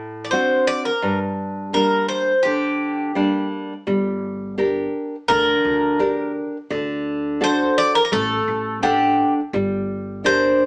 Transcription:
Already playing: A2
0.25 D5
0.31 C4 D4 F#4 C5
0.67 D5
0.85 A#4
1.02 G2
1.73 G3 A#3 D4 A#4
2.08 C5
2.43 D3 G4
3.15 G3 A#3 D4
3.87 G1 G3
4.58 D4 G4 A#4
5.28 D2 D3 A#4
5.64 D2
5.99 D4 G4 A#4
6.70 D2 D3
7.41 D4 F#4 A4 C5
7.78 D5
7.95 A#4
8.05 A#4
8.12 A1 A3 A4
8.48 A1
8.82 D4 G4 A4 F#5
9.53 G1 G3
10.24 D4 G4 A#4 C5

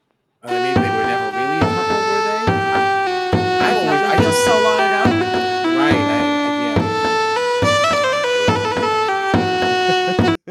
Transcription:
0.49 F#4
0.76 G4, frame drum
1.04 frame drum
1.33 G4
1.61 A4, frame drum
1.90 frame drum
2.47 G4, frame drum
2.75 frame drum
3.07 F#4
3.33 F#4, frame drum
3.61 frame drum
3.92 G4
4.18 B4, frame drum
4.47 frame drum
4.79 G4
5.05 F#4, frame drum
5.11 E4
5.21 F#4
5.34 frame drum
5.64 E4
5.91 D4, frame drum
6.20 frame drum
6.76 A4, frame drum
7.05 frame drum
7.36 B4
7.62 D5, frame drum
7.84 E5
7.91 D5, frame drum
8.04 C5
8.13 D5
8.24 B4
8.48 A4, frame drum
8.56 B4
8.65 A4
8.72 B4
8.77 frame drum
8.83 A4
9.08 G4
9.34 F#4, frame drum
9.62 frame drum
10.19 frame drum
10.23 F#4
10.28 E4

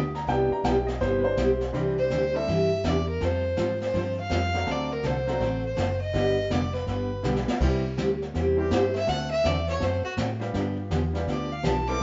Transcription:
Already playing: D2 D#6
0.15 A#5, snare
0.27 C2 B2 C3 E3 G3 B3 D4 E4 G4 G5, brush sweep, kick, snare
0.51 A#5, muted picked electric bass stroke
0.64 B1 C3 G3 B3 E4 G4 G5, kick, snare, hi-hat pedal
0.87 D#5, snare
1.00 G1 C3 G3 B3 E4 G4 C5, brush sweep, kick, snare
1.20 E3 B3 D4 B4
1.24 C5
1.37 B1 C3 G3 B3 E4 G4, kick, snare, hi-hat pedal
1.61 snare
1.73 C2 C3 E3 G3 C4 D4 E4 G4, brush sweep, kick, snare
1.98 C5
2.10 D2 C3 E3 D4 G4, kick, snare, hi-hat pedal
2.33 G3 C4 D4 E4 A4 E5
2.47 G2 C3 E3 D4 G4, brush sweep, kick, snare
2.84 E2 C3 E3 D4 G4 D5, kick, snare, hi-hat pedal
3.09 A#4
3.20 F2 F3 G3 C4 F4 A4 C5, brush sweep, kick, snare
3.57 G#2 F3 G3 C4 F4 A4, kick, snare, hi-hat pedal
3.81 C5, snare
3.94 G2 F3 G3 C4 F4 A4, brush sweep, kick, snare
4.20 F5
4.30 F2 F3 G3 C4 F4 A4, kick, snare, hi-hat pedal
4.53 F#3 A3 C4 D4 F#4, snare
4.67 D2 D3 A3 C4 F#4 A4, brush sweep, kick, snare
4.71 D5
4.92 A#4
5.03 C2 D3 A3 C4 F#4 A4 C5, kick, snare, hi-hat pedal
5.27 F#3 A3 C4 D4 F#4, snare
5.40 A1 D3 A3 C4 F#4 A4, brush sweep, kick, snare
5.65 C5
5.76 F#1 D3 A3 C4 F#4 A4, kick, snare, hi-hat pedal
6.01 D#5
6.13 G1 D3 G3 B3 D4 G4, brush sweep, kick, snare
6.50 F1 D3 G3 B3 D4 G4 D5, kick, snare, hi-hat pedal
6.73 B4, snare
6.87 G1 D3 G3 B3 D4 G4 B4, brush sweep, kick, snare
7.23 B1 D3 G3 B3 D4 G4, snare, hi-hat pedal
7.36 snare
7.48 snare
7.60 C2 C3 E3 G3 C4 E4 G4, brush sweep, kick, snare, crash
7.97 D2 C3 G3 C4 E4 G4, kick, snare, hi-hat pedal
8.22 snare
8.34 E2 C3 G3 C4 E4 G4, brush sweep, kick, snare
8.57 E3 G3 C4 E4 G4
8.71 G2 C3 G3 C4 E4 G4 C5, kick, snare, hi-hat pedal
8.95 E5, snare
9.07 D2 D3 A3 C4 F#4 A4 F#5, brush sweep, kick, snare
9.31 E5
9.44 E2 D3 A3 C4 F#4 A4 D5, kick, snare, hi-hat pedal
9.68 C#5, snare
9.80 F#2 D3 A3 C4 F#4 A4, brush sweep, kick, snare
9.84 C5
10.04 F#4, muted picked electric bass stroke
10.17 A2 D3 A3 C4 F#4 A4, kick, snare, hi-hat pedal
10.40 G3 B3 D4 F4 G4, snare
10.54 G2 D3 F3 B3 D4 G4, brush sweep, kick, snare
10.90 E2 D3 F3 B3 D4 G4, kick, snare, hi-hat pedal
11.13 G3 B3 D4 F4 G4, snare
11.27 D2 D3 F3 B3 D4 G4 D5, brush sweep, kick, snare
11.52 F5
11.63 B1 D3 F3 B3 D4 G4 A5, kick, snare, hi-hat pedal
11.87 G3 B3 C4 E4 A4 D6, snare

